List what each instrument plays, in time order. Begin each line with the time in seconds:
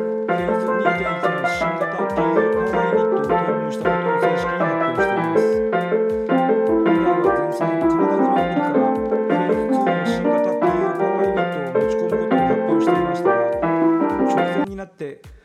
Already playing: grand piano A3 A4 C5
0.28 grand piano F3 F4 F5
0.48 grand piano A3 A4 C5, steel pan A4
0.68 steel pan C5
0.85 grand piano F3 F4 F5, steel pan F5
1.05 steel pan E5
1.23 grand piano F3 F4 F5, steel pan D5
1.44 steel pan F5
1.60 grand piano E3 E4 E5, steel pan E5
1.81 steel pan D5
1.98 grand piano G3 G4 A#4, steel pan G4
2.17 grand piano E3 E4 E5, steel pan A#4
2.35 grand piano A3 A4 C5, steel pan D5
2.56 steel pan C5
2.73 grand piano F3 F4 F5, steel pan A#4
2.92 grand piano A3 A4 C5, steel pan A4
3.12 steel pan G4
3.29 grand piano F3 F4 F5, steel pan A4
3.48 grand piano A3 A4 C5
3.85 grand piano F3 F4 F5, steel pan A4
4.06 steel pan A#4
4.22 grand piano F3 F4 F5, steel pan B4
4.43 steel pan C5
4.60 grand piano E3 E4 E5, steel pan D5
4.81 steel pan E5
4.97 grand piano G3 G4 A#4, steel pan G5
5.16 grand piano E3 E4 E5
5.35 grand piano A3 A4 C5
5.72 grand piano F3 F4 F5
5.91 grand piano A3 A4 C5
6.29 grand piano F3 F4 F5, steel pan C4
6.48 grand piano A3 A4 C5
6.69 steel pan E4
6.86 grand piano F3 F4 F5, steel pan E4
7.06 steel pan F4
7.23 grand piano A#3 A#4 D5, steel pan G4
7.61 grand piano E3 E4 E5
7.82 steel pan E4
7.98 grand piano G3 G4 A#4, steel pan D4
8.17 grand piano G3 G4 A#4, steel pan C4
8.36 grand piano F3 F4 F5
8.56 steel pan D4
8.74 grand piano A3 A4 C5, steel pan C4
9.11 grand piano A3 A4 C5
9.29 grand piano F3 F4 F5, steel pan D4
9.48 grand piano A3 A4 C5
9.69 steel pan C4
9.86 grand piano F3 F4 F5
10.05 steel pan A#3
10.24 grand piano A#3 A#4 D5, steel pan D4
10.61 grand piano E3 E4 E5, steel pan F4
10.81 steel pan G4
10.99 grand piano G3 G4 A#4
11.18 grand piano G3 G4 A#4
11.37 grand piano F3 F4 F5
11.74 grand piano A3 A4 C5
12.12 grand piano A3 A4 C5
12.31 grand piano F3 F4 F5, steel pan C4
12.49 grand piano A3 A4 C5
12.69 steel pan E4
12.87 grand piano F3 F4 F5, steel pan F4
13.24 grand piano A#3 A#4 D5, steel pan G4
13.62 grand piano E3 E4 E5
13.82 steel pan E4
14.00 grand piano G3 G4 A#4, steel pan D4
14.18 grand piano G3 G4 A#4, steel pan C4
14.37 grand piano F3 F4 F5
14.58 steel pan D4